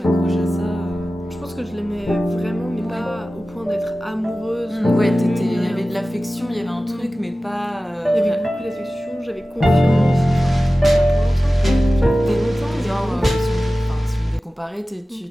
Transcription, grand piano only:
0.04 4.84 F2 soft
0.04 2.05 F3 soft
0.04 4.85 G3 soft
0.04 4.85 E4 soft
0.04 4.83 A4 soft
2.07 4.83 F3 soft
2.07 4.83 D4 soft
2.07 4.86 G4 soft
3.06 3.91 C5 soft
3.66 4.62 D5 soft
4.24 5.10 E5 soft
4.84 9.64 A#2 soft
4.84 9.64 F3 soft
4.84 9.64 C4 soft
4.84 9.64 D4 soft
4.84 9.64 A4 medium
8.05 8.45 D5 medium
8.45 9.68 E5 medium
9.60 14.39 E3 soft
9.60 11.62 G3 soft
9.60 10.87 F5 medium
9.65 14.38 F3 soft
9.65 12.01 A4 medium
9.72 14.39 D4 soft
10.82 11.99 D5 medium
11.63 14.39 G3 soft
11.63 14.39 C4 soft
12.02 14.39 E4 soft
12.02 13.19 A#4 medium
13.22 14.39 A4 medium

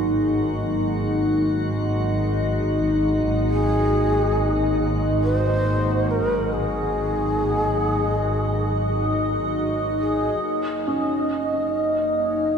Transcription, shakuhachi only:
3.51 4.76 G#4 loud
5.23 6.12 C5 loud
6.11 6.55 A#4 medium
6.53 9.56 G#4 medium
10.00 10.45 G#4 medium
10.43 10.88 A#4 medium
10.86 12.21 D#5 medium
12.19 12.58 C#5 medium

